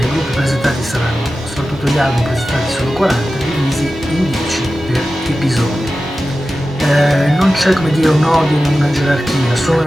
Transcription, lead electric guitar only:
\new Staff \with { instrumentName = "Lead electric guitar" } { \time 4/4 \key cis \minor \tempo 4 = 98 b'8 cis''8 r2 b''16 gis''16 e''16 fis''16 | e''16 cis''16 gis'16 b'16 gis'16 g'16 fis'16 r16 e'8 e'4.~ | e'4. r4. b''16 fis''16 e''16 fis''16 | e''16 cis''16 fis'16 b'16 fis'16 fis'16 fis'16 r16 e'8 fis'4. | }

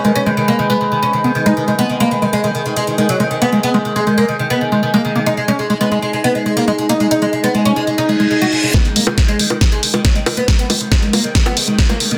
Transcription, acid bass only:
\new Staff \with { instrumentName = "Acid bass" } { \clef bass \time 4/4 \key gis \minor \tempo 4 = 138 gis16 r16 gis16 r16 gis16 gis16 gis16 r4 b16 r16 gis16 r16 gis16 | gis16 r16 gis16 r16 gis16 gis16 gis16 r4 gis16 r16 gis16 r16 ais16 | gis16 r16 gis16 r16 gis16 gis16 gis16 r4 gis16 r16 gis16 r16 ais16 | gis16 r16 gis16 r16 gis16 gis16 gis16 r4 gis16 r16 gis16 r16 ais16 |
gis16 r16 gis16 r16 gis16 gis16 gis16 r8. gis16 gis16 r16 gis16 r16 dis'16 | gis16 r16 gis16 r16 gis16 gis16 gis16 r4 gis16 r16 gis16 r16 ais16 | gis16 r16 gis16 r16 gis16 gis16 gis16 r4 gis16 r16 gis16 r16 ais16 | }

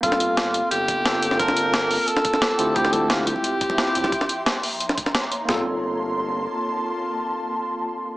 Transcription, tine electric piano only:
\new Staff \with { instrumentName = "Tine electric piano" } { \time 4/4 \key g \dorian \tempo 4 = 176 <bes c' f' a'>2. <bes c' f' a'>4 | <bes c' f' a''>2.~ <bes c' f' a''>8 <c' e' f' g'>8 | <c' e' f' g'>2. <c' e' f' g'>4 | r1 |
<bes c' f' a'>1~ | <bes c' f' a'>1 | }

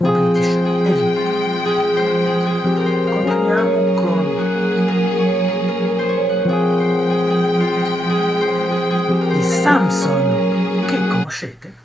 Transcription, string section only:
\new Staff \with { instrumentName = "String section" } { \time 4/4 \key f \minor \tempo 4 = 149 <f aes g''>1~ | <f aes g''>1 | <ges bes aes'>1~ | <ges bes aes'>1 |
<f aes g''>1~ | <f aes g''>1 | <ges bes aes'>1 | }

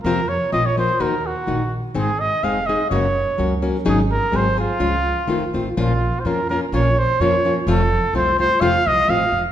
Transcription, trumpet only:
\new Staff \with { instrumentName = "Trumpet" } { \time 2/4 \key aes \mixolydian \tempo 4 = 126 bes'8 des''8 ees''16 des''16 c''8 | bes'8 ges'4 r8 | aes'8 ees''8 f''8 ees''8 | des''4. r8 |
aes'8 bes'8 c''8 f'8~ | f'4. r8 | \key bes \minor f'8.~ f'32 c''32 bes'8 bes'8 | des''8 c''8 des''8. r16 |
a'4 c''8 c''8 | f''8 ees''8 f''8. r16 | }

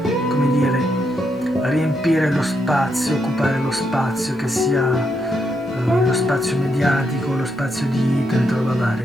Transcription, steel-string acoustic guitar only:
\new Staff \with { instrumentName = "Steel-string acoustic guitar" } { \time 4/4 \key a \lydian \tempo 4 = 80 <b, fis b dis' b'>4 <b, fis b dis' b'>16 <b dis' b'>16 <fis b dis' b'>16 <b dis' b'>8 <b dis' b'>16 <fis b dis' b'>8 <b, fis b dis' b'>8 <fis b dis' b'>16 <b dis' b'>16 | <a cis' e' b'>8 <a cis' e' b'>16 <cis' e' b'>16 <a cis' e' b'>8 <a cis' e' b'>8. <cis' e' b'>16 <a cis' e' b'>16 <cis' e' b'>16 <a cis' e' b'>16 <cis' e' b'>16 <a cis' e' b'>8 | <b, fis a dis' fis'>16 <a dis' fis'>16 <fis a dis' fis'>16 <a dis' fis'>16 <b, fis a dis' fis'>8 <fis a dis' fis'>8. <a dis' fis'>16 <fis a dis' fis'>16 <a dis' fis'>16 <b, fis a dis' fis'>16 <a dis' fis'>16 <fis a dis' fis'>8 | }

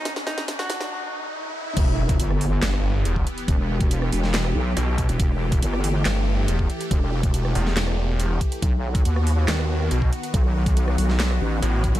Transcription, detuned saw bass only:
\new Staff \with { instrumentName = "Detuned saw bass" } { \clef bass \time 4/4 \key e \minor \tempo 4 = 140 r1 | r2 g,,4 e,,8 r8 | r2. b,,8 r8 | r2 g,,4 e,,8 r8 |
r4. e,,2 r8 | r2 dis,4 b,,8 r8 | r2. a,,8 r8 | }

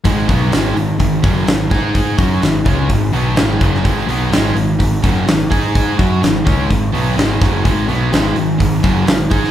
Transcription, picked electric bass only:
\new Staff \with { instrumentName = "Picked electric bass" } { \clef bass \time 4/4 \key gis \minor \tempo 4 = 126 gis,,8 b,,8 gis,,8 gis,,8 gis,,8 fis,,8 gis,,8 gis,8~ | gis,8 fis,8 gis,,8 cis,8 gis,,8 b,,8 gis,,8 fis,,8 | gis,,8 b,,8 gis,,8 gis,,8 gis,,8 fis,,8 gis,,8 gis,8~ | gis,8 fis,8 gis,,8 cis,8 gis,,8 b,,8 gis,,8 fis,,8 |
gis,,8 b,,8 gis,,8 gis,,8 gis,,8 fis,,8 gis,,8 gis,8 | }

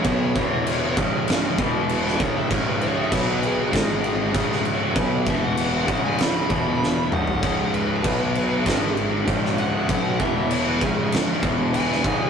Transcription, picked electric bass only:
\new Staff \with { instrumentName = "Picked electric bass" } { \clef bass \time 4/4 \key cis \minor \tempo 4 = 98 b,,8 e,,4 cis,,4 e,,4 cis,,8 | cis,,4 b,,4 gis,,4 cis,,4 | b,,8 e,,4 cis,,4 e,,4 cis,,8 | cis,,4 b,,4 gis,,4 cis,,4 |
b,,8 e,,4 cis,,4 e,,4 cis,,8 | }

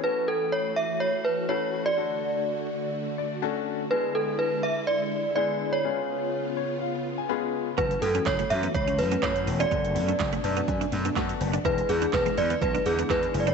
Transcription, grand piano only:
\new Staff \with { instrumentName = "Grand piano" } { \time 4/4 \key fis \minor \tempo 4 = 124 << { r1 | r2 r8 d''8 a''4 | r1 | r4. cis''8 eis''8. gis''16 b''4 |
r1 | r4. a''8 gis''4 fis''4 | r1 | } \\ { <a cis' e' fis' a'>4. r4. <a cis' e' fis' a'>8. r16 | <a d' fis' a'>4. r4. <a cis' d' fis' a'>8. r16 | <gis b d' e' gis'>4. r4. <gis b d' e' gis'>8. r16 | <gis b cis' eis' gis'>4. r4. <gis b cis' eis' gis'>8. r16 |
<a cis' e' fis' a'>4. r4. <a cis' e' fis' a'>8. r16 | <a b d' fis' a'>4. r4. <a b d' fis' a'>8. r16 | <gis b d' e' gis'>4. r4. <gis b d' e' gis'>8. r16 | } >> }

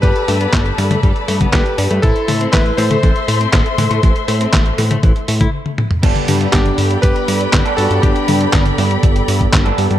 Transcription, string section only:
\new Staff \with { instrumentName = "String section" } { \time 4/4 \key g \major \tempo 4 = 120 <a' d'' a'' b''>1 | <a' c'' e'' c'''>1~ | <a' c'' e'' c'''>2. r4 | <a' d'' g'' b''>1~ |
<a' d'' g'' b''>1 | }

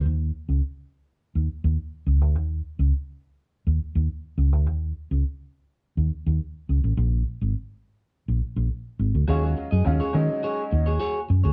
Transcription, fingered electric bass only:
\new Staff \with { instrumentName = "Fingered electric bass" } { \clef bass \time 4/4 \key ees \minor \tempo 4 = 104 ees,8 r16 cis,16 r4 r16 ees,16 r16 ees,16 r8 cis,16 d,16 | ees,8 r16 cis,16 r4 r16 ees,16 r16 ees,16 r8 cis,16 d,16 | ees,8 r16 cis,16 r4 r16 ees,16 r16 ees,16 r8 cis,16 a,,16 | bes,,8 r16 aes,,16 r4 r16 bes,,16 r16 bes,,16 r8 aes,,16 d,16 |
ees,8 r16 ges,16 ees,16 r16 ees16 r8. ees,8 r8 ges,16 d,16 | }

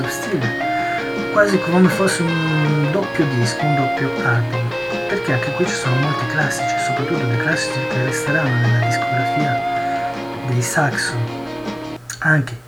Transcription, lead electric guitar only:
\new Staff \with { instrumentName = "Lead electric guitar" } { \time 4/4 \key bes \dorian \tempo 4 = 160 des''8 des''8 ees''8 f''4 bes'4 r16. des''32 | c''8 c''16. des''32 c''8 bes'8 c''4 bes'8 c''8 | des''8 des''4 f''4 bes'4 r8 | c''8 c''4 bes'8 c''4 bes'8 c''8 |
des''8 des''4 f''4 bes'4. | c''8 c''4 bes'8 c''8 ees''8 ees''8 f''8~ | f''2. r4 | r1 | }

